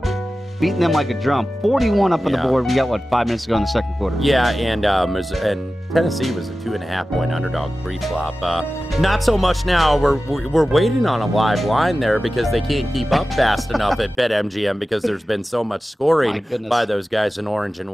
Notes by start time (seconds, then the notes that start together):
0.03 G2 F#4 B4, brush sweep, snare
0.60 F#3 A3 B3
0.65 D4
0.88 D5
0.92 snare, hi-hat pedal
1.77 D2 B4 E5, brush sweep, snare
2.65 F#5, snare, hi-hat pedal
3.27 snare
3.54 C#2 E5 G#5, brush sweep
4.08 E3 G#3
4.16 D#3 B3
4.44 D#5, snare, hi-hat pedal
5.02 E5
5.33 F#2 A#4 C#5, brush sweep, snare
5.90 E3 G#3 A#3
5.95 C#4
6.22 E4, snare, hi-hat pedal
6.68 F#4
7.10 B1 A#2 D#3 F#3 C#4 D#5 F#5 A#5, brush sweep
8.01 D#5, snare, hi-hat pedal
8.62 D#4 D#5
8.90 F#1 A#4 C#5, brush sweep, snare
9.79 B4, snare, hi-hat pedal
10.09 A#1
10.38 A1
10.68 A#1 D3 C4 G#4 C5 G5, brush sweep
11.21 D3 F3
11.29 G#3
11.33 C4
11.55 D#5, snare, hi-hat pedal
12.15 A#3
12.43 F1 D5 F5, brush sweep
13.30 G5, snare, hi-hat pedal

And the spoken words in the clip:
beating them like a drum. 41 up on Yeah. the board. We got, what, five minutes to go in the second quarter? Yeah, and um, Mis- and Tennessee was a two and a half point underdog pre-flop. Uh, not so much now. We're, we're we're waiting on a live line there because they can't keep up fast enough at BetMGM because there's been so much scoring by those guys in orange and